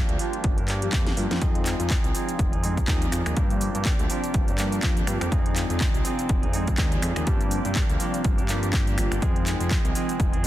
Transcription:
Already playing: F3 G3 A#3 D4 F4 G4
0.09 D2, closed hi-hat
0.19 F3 G3 A#3 D4 F4 G4, open hi-hat
0.33 closed hi-hat
0.44 G1 F3 G3 A#3 D4 F4, kick, closed hi-hat
0.57 G2 A#3 D4 G4, closed hi-hat
0.68 F3 A#3 D4 G4, clap, open hi-hat
0.82 F3 G3 A#3 D4 G4, closed hi-hat
0.92 F2 F3 A#3, kick, clap, closed hi-hat
1.06 A#3 D4 G4, snare, closed hi-hat
1.17 G2 F3 G3 A#3 D4 F4, open hi-hat
1.30 F2 A#3 D4 G4, snare, closed hi-hat
1.41 F2 F3 G#3 C4 D#4 F4 G#4 D5, kick, closed hi-hat, shaker
1.55 closed hi-hat
1.66 clap, open hi-hat, shaker
1.79 F2 D#4 G#4, closed hi-hat, shaker
1.90 C4 D#4, kick, clap, closed hi-hat, shaker
2.04 C2, closed hi-hat, shaker
2.14 F3 G#3 C4 D#4 F4 G#4, open hi-hat, shaker
2.29 closed hi-hat, shaker
2.38 F1 F3 G#3 C4 D#4 F4, kick, closed hi-hat, shaker
2.52 F2 D#4 G#4, closed hi-hat
2.63 F3 G#3 C4 D#4 F4 G#4, open hi-hat, shaker
2.77 G#4, kick, closed hi-hat, shaker
2.87 D#2 C4 D#4 G#4, kick, clap, closed hi-hat, shaker
3.01 D#4 G#4, closed hi-hat, shaker
3.12 F2 F3 G#3 C4 D#4 F4, finger snap, open hi-hat, shaker
3.26 D#2 D#4 G#4, finger snap, closed hi-hat, shaker
3.36 G2 F3 G3 A#3 D4 F4 G4, kick, closed hi-hat, shaker
3.50 closed hi-hat, shaker
3.61 open hi-hat, shaker
3.74 G2 A#3 D4 G4, closed hi-hat, shaker
3.85 F3 A#3 D4, kick, clap, closed hi-hat, shaker
3.99 D2, closed hi-hat, shaker
4.09 F3 G3 A#3 D4 F4 G4, open hi-hat, shaker
4.24 closed hi-hat, shaker
4.34 G1 F3 G3 A#3 D4 F4, kick, closed hi-hat, shaker
4.47 G2 A#3 D4 G4, closed hi-hat, shaker
4.58 F3 G3 A#3 D4 F4 G4, clap, open hi-hat, shaker
4.72 closed hi-hat, shaker
4.82 F2 F3 A#3 D4 G4, kick, clap, closed hi-hat, shaker
4.96 A#3 D4 G4, closed hi-hat, shaker
5.07 G2 F3 G3 A#3 D4 F4, finger snap, open hi-hat, shaker
5.21 F2 A#3 D4 G4, finger snap, closed hi-hat, shaker
5.31 F2 F3 G#3 C4 D#4 F4 G#4, kick, closed hi-hat, shaker
5.46 closed hi-hat
5.56 clap, open hi-hat, shaker
5.69 F2 D#4 G#4, closed hi-hat, shaker
5.80 C4 D#4, kick, clap, closed hi-hat, shaker
5.94 C2, closed hi-hat, shaker
6.04 F3 G#3 C4 D#4 F4 G#4, open hi-hat, shaker
6.19 closed hi-hat, shaker
6.29 F1 F3 G#3 C4 D#4 F4, kick, closed hi-hat, shaker
6.43 F2 D#4 G#4, closed hi-hat
6.53 F3 G#3 C4 D#4 F4 G#4, open hi-hat, shaker
6.67 kick, closed hi-hat, shaker
6.78 D#2 C4 D#4 G#4, kick, clap, closed hi-hat, shaker
6.92 D#4 G#4, closed hi-hat, shaker
7.02 F2 F3 G#3 C4 D#4 F4, finger snap, open hi-hat, shaker
7.16 D#2 D#4 G#4, finger snap, closed hi-hat, shaker
7.26 G2 F3 G3 A#3 D4 F4 G4, kick, closed hi-hat, shaker
7.41 closed hi-hat, shaker
7.51 open hi-hat, shaker
7.65 G2 A#3 D4 G4, closed hi-hat, shaker
7.75 F3 A#3 D4 G4, kick, clap, closed hi-hat, shaker
7.89 D2, closed hi-hat, shaker
7.99 F3 G3 A#3 D4 F4 G4, open hi-hat, shaker
8.14 closed hi-hat, shaker
8.24 G1 F3 G3 A#3 D4 F4, kick, closed hi-hat, shaker
8.38 G2 A#3 D4 G4, closed hi-hat, shaker
8.48 F3 G3 A#3 D4 F4 G4, clap, open hi-hat, shaker
8.63 closed hi-hat, shaker
8.73 F3 A#3 D4 G4, kick, clap, closed hi-hat, shaker
8.86 A#3 D4 G4, closed hi-hat, shaker
8.97 G1 F3 G3 A#3 D4 F4, finger snap, open hi-hat, shaker
9.11 G1 A#3 D4 G4, finger snap, closed hi-hat, shaker
9.21 F2 D#3 F3 G#3 C4 D#4 F4 G#4 C5, kick, closed hi-hat, shaker
9.36 closed hi-hat
9.46 clap, open hi-hat, shaker
9.60 F2 G#3 C4 G#4, closed hi-hat, shaker
9.70 D#3 G#3 G#4, kick, clap, closed hi-hat, shaker
9.85 C2, closed hi-hat, shaker
9.94 D#3 F3 G#3 C4 D#4 F4 G#4, open hi-hat, shaker
10.09 closed hi-hat, shaker
10.19 F1 F3 G#3 C4 D#4 F4, kick, closed hi-hat, shaker
10.33 F2 G#3 C4 G#4, closed hi-hat
10.43 D#3 F3

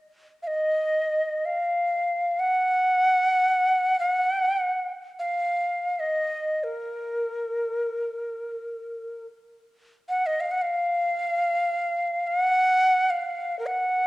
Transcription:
0.43 F5
0.47 D#5
1.45 F5
2.40 F#5
4.00 F#5
5.19 F5
6.00 D#5
6.63 A#4
10.09 F#5
10.26 D#5
10.40 F5
10.51 F#5
10.62 F5
12.27 F5
12.38 F#5
13.10 F5
13.59 A#4
13.67 F#5

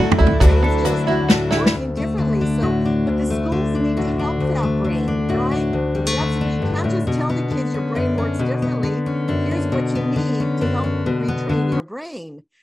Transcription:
Already playing: D2 E2 D3 F#3 A3 D4 E4 F#4 D5
0.00 E4
0.12 mid tom
0.18 D2 A3 D4 E4 F#4 D5
0.27 floor tom
0.40 D2 D3 F#3 A3 D4 E4 F#4, kick, closed hi-hat
0.63 D4 A4
0.85 D3 F#3 A3 D4 E4 F#4, closed hi-hat
1.07 E4 F#4
1.28 A2 F#3 A3 D4 E4 F#4, snare, closed hi-hat
1.51 A3 D4 E4, snare
1.66 snare
1.74 D2
1.97 A3
2.18 D3
2.41 D4
2.62 A2 F#4
2.85 D4
3.07 D2
3.30 A3
3.52 D3
3.75 D4
3.97 A2 F#4
4.19 D4
4.40 D2
4.63 A3
4.84 D3
5.08 D4
5.29 A2 F#4
5.51 D4
5.73 D2
5.95 G3
6.06 A3
6.18 D3
6.41 D4
6.62 G2
6.84 A2
7.07 B2
7.29 B3
7.51 D3
7.74 C#4
7.95 F#2 D4
8.18 C#4
8.39 B2
8.62 B3
8.83 D3
9.06 C#4
9.28 F#2 D4
9.51 C#4
9.72 B2
9.95 B3
10.16 D3
10.40 C#4
10.61 F#2 D4
10.84 C#4
11.06 B2
11.28 B3
11.49 D3
11.72 C#4

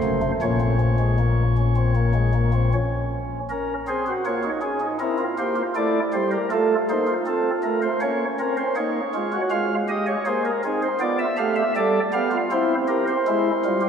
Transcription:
Already playing: A3 C5
0.03 F#1 F#2 A#3
0.22 A3
0.42 A#1 A#2 A#3 C#4 C#5
0.61 C4
0.81 C#4
0.99 G#3
1.19 A#3
1.58 C#4
1.77 C4
1.96 A#3
2.15 G#3
2.34 A#3
2.53 C4
2.74 C#4
3.50 C#4 A#4
3.88 C4 G#4 C5
4.07 F#4
4.26 A#3 F4 C#5
4.44 D#4
4.62 C#4 G#4
4.81 D#4
5.00 C4 E4 A#4
5.19 F4
5.39 A#3 G4 C5
5.56 F4
5.76 A3 E4 D5
6.13 G3 G4 C5
6.32 A#4
6.51 A3 F4 A4
6.90 A#3 D#4 C5
7.08 F4
7.27 C4 A4
7.63 A3 A#4
7.83 C5
8.01 A#3 C#4 C#5
8.40 C4 A#4
8.57 C5
8.76 A#3 D#4 C#5
9.14 G#3 F4
9.33 F#4
9.51 G#3 F4 F5
9.89 G4 D#5
10.07 C#5
10.26 A#3 G#4 C5
10.45 A#4
10.64 C4 D#4 G#4
10.83 C5
11.00 B3 F4 D5
11.19 E5
11.38 A3 G4 F5
11.56 E5
11.76 G3 A4 D5
12.13 B3 G4 F5
12.32 F4
12.51 C4 E4 C5
12.88 G4 A#4
13.08 C5
13.27 G#3 E4
13.65 G3 F4
13.82 G4

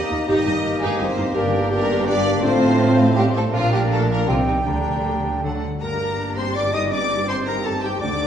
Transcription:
Already playing: D#3 G3 A#3 D#4 G4 D#5 G5 A#5
0.02 A#4
0.10 D#2 A#3 D#4 G4
0.20 D#4
0.27 G1 G2 A#3 D#4 G4 D#5
0.37 G3
0.45 G1 G2 A#3 D#4
0.55 D#4
0.63 G1 G2 A#3 D#4
0.72 A#4
0.81 G1 G2 G#3 D#4 G4 G#4 D#5
0.91 G5
0.97 G1 G2 C4 D#4 A#4 C5
1.08 G4
1.17 G1 G2 A#3 D#4
1.27 A#3
1.34 G1 G2 A#3 D4 G4 A#4 D5 G5
1.44 D3
1.53 D4
1.62 D3
1.70 A#3 G4 A#4 D5
1.80 D5
1.89 G4
1.97 G5
2.06 A#3 D4 G4 D5
2.16 G4
2.34 D3
2.42 A1 A2 A3 C4 F4 C5 F5
2.52 A3
2.62 C4
2.70 F4
2.79 C5
2.89 F4
2.98 F5
3.07 C6
3.16 G3 G4 C5
3.25 F4
3.34 A3 C4 A4
3.44 A3
3.52 A#1 A#2 F3 A#3 D4 F4 A#4 D5 F5
3.63 F3
3.70 G3 A#3 G4
3.81 D4
3.89 A3 A4 D5
3.99 A#4
4.08 A#3 A#4 D5
4.18 D6
4.26 C2 C3 F3 G3 C4 F4 G4 G5
4.36 C4
4.45 D#3 G3 D#4
4.56 G4
4.66 D2 D3 G3 A#3 D4 A#5
4.76 D4
4.86 G3
4.96 G4
5.06 A#4
5.16 G4
5.25 G5
5.35 A#5
5.43 D3 F#3 A3 D4 A4 F#5 A5
5.54 D4
5.63 A3
5.74 F#4
5.81 G1 G2 A#3 D4 G4 A#4 A#5
5.92 A#3
6.01 D4
6.10 G4
6.19 A#4
6.28 D5
6.37 C4 C5 G5 C6
6.47 D5
6.55 D4 A#4 D5 D6
6.65 G4
6.73 D4 D#4 D#5 D#6
6.83 A#3
6.91 G2 C4 D4 D5 D6
7.02 C4
7.12 D#4
7.20 G4
7.28 C4 C5 C6
7.38 D#5
7.45 A#3 A#4 G5 A#5
7.56 D#5
7.64 A3 A4 C5 A5
7.75 G4
7.83 G3 D#4 G4 G5
7.93 C4
8.01 D2 D3 A3 D4 F#4 D5 D6
8.11 D4
8.21 F#4

